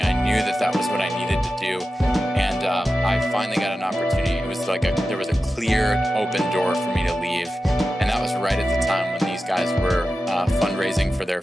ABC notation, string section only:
X:1
M:4/4
L:1/16
Q:"Swing 16ths" 1/4=85
K:Bm
V:1 name="String section"
[B,,B,Ad]3 [B,,B,Ad]6- [B,,B,Ad] z [B,,B,Ad]3 [B,,B,Ad]2 | [B,,B,Ed]4- [B,,B,Ed] z [B,,B,Ed]4- [B,,B,Ed] [B,,B,Ed]4 z | [B,,B,Ad]3 [B,,B,Ad]6- [B,,B,Ad] z [B,,B,Ad]3 [B,,B,Ad]2 | [B,,B,Ed]4- [B,,B,Ed] z [B,,B,Ed]4- [B,,B,Ed] [B,,B,Ed]4 z |]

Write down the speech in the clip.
I knew that that was what I needed to do. And um, I finally got an opportunity. It was like a there was a clear, open door for me to leave and that was right at the time when these guys were uh, fundraising for their